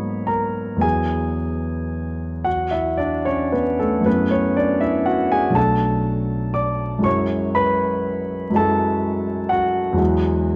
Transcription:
grand piano
Already playing: G#2 F#3 A#3 B3 D#4 B4 C#5 B5 C#6
0.27 A#4 A#5
0.76 E2 F#3 B3
0.81 E4 G#4 G#5
2.44 F#4 F#5
2.71 E4 E5
2.98 D4 D5
3.25 C#4 C#5
3.52 B3 B4
3.79 A3 A4
4.01 F#2 F#3 A3
4.05 B3 C#4 E4 B4
4.31 C#4 C#5
4.57 D4 D5
4.81 E4 E5
5.06 F#4 F#5
5.32 G#4 G#5
5.50 B1 F#3 A3
5.54 D4 F#4 A4 A5
6.54 D5 D6
6.99 F#2 F#3 G#3
7.03 E4 F#4 C#5 C#6
7.55 B4 B5
8.50 F#2 F#3 G#3
8.54 E4 F#4 A4 A5
9.49 F#4 F#5
9.93 E2 F#3 G#3
9.97 E4 F#4

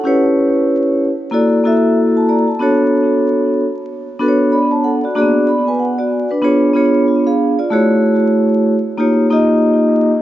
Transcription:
vibraphone
Already playing: A4 F#5
0.04 C#4 E4 G4 B4 C#5
1.31 A#3 E4 F#4 A4 D5
1.64 A#3 E4 F#4 A4 E5
2.17 A5
2.29 D5 A#5
2.48 A5
2.59 B3 D4 F#4 A4 C#5
4.19 B3 D4 F#4 A4 B4
4.28 C#5
4.52 D5 B5
4.71 C#5 A5
4.84 A4 F#5
5.04 F#4 D5
5.15 A#3 D4 F#4 G#4 D5
5.22 B3
5.48 D5 B5
5.67 B4 G#5
5.79 F#5
5.99 F#4 D5
6.31 D4 B4
6.42 B3 D4 F4 G#4 C#5
6.73 B3 D4 F4 G#4 C#5
7.07 F4 C#5
7.27 G#4 F5
7.59 F4 D5
7.70 A3 E4 F#4 G#4 C#5
8.97 A#3 D#4 F4 G4 C#5
9.30 A#3 D#4 F4 G4 D#5

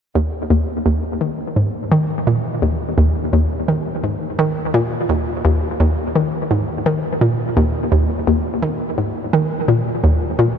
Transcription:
synth arpeggio sound
0.15 D#2
0.50 D#2
0.86 D#2
1.21 D#3
1.56 G#2
1.92 D#3
2.27 A#2
2.62 D#2
2.98 D#2
3.33 D#2
3.68 D#3
4.03 G#2
4.39 D#3
4.74 A#2
5.09 D#2
5.45 D#2
5.80 D#2
6.15 D#3
6.51 G#2
6.86 D#3
7.21 A#2
7.57 D#2
7.92 D#2
8.27 D#2
8.62 D#3
8.98 G#2
9.33 D#3
9.68 A#2
10.04 D#2
10.39 A#2

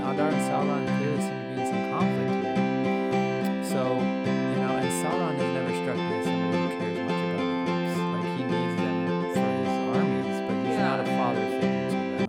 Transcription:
steel-string acoustic guitar
0.04 G3 B3 D4 G4
0.17 G3 B3 D4 G4
0.30 C3 G3 C4 E4 G4
0.59 G3 C4 E4 G4
0.87 C3 G3 C4 E4 G4
1.15 G3 C4 E4 G4
1.57 C4 E4 G4
1.71 G3 C4 E4 G4
2.00 C3 G3 C4 E4 G4
2.28 G3 C4 E4 G4
2.42 C4 E4 G4
2.55 C3 G3 C4 E4 G4
2.84 G3 C4 E4 G4
3.11 C3 G3 C4 E4 G4
3.41 G3 C4 E4 G4
3.69 G3 C4 E4 G4
3.83 C4 E4 G4
3.98 G3 C4 E4 G4
4.24 C3 G3 C4 E4 G4
4.54 G3 C4 E4 G4
4.67 C4 E4 G4
4.82 F3 C4 F4 A4
5.10 F3 C4 F4 A4
5.38 F3 C4 F4 A4
5.66 F3 C4 F4 A4
5.95 F3 C4 F4 A4
6.10 C4 F4 A4
6.25 F3 C4 F4 A4
6.52 F3 C4 F4 A4
6.65 C4 F4 A4
6.80 F3 C4 F4 A4
6.95 C4 F4 A4
7.08 F3 C4 F4 A4
7.38 F3 C4 F4 A4
7.66 F3 C4 F4 A4
7.94 F3 C4 F4 A4
8.21 F3 C4 F4 A4
8.37 C4 F4 A4
8.49 F3 C4 F4 A4
8.77 F3 C4 F4 A4
9.07 F3 C4 F4 A4
9.20 C4 F4 A4
9.34 C3 G3 C4 E4 G4
9.63 G3 C4 E4 G4
9.93 C3 G3 C4 E4 G4
10.21 G3 C4 E4 G4
10.49 G3 C4 E4 G4
10.64 C4 E4 G4
10.77 G3 C4 E4 G4
11.05 C3 G3 C4 E4 G4
11.34 G3 C4 E4 G4
11.48 C4 E4 G4
11.61 C3 G3 C4 E4 G4
11.89 G3 C4 E4 G4
12.18 C3 G3 C4 E4 G4

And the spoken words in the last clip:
Adar and Sauron clearly seem to be in some conflict here. So, you know, and Sauron has never struck me as somebody who cares much about the orcs. Like he needs them for his armies, but he's not a father figure to them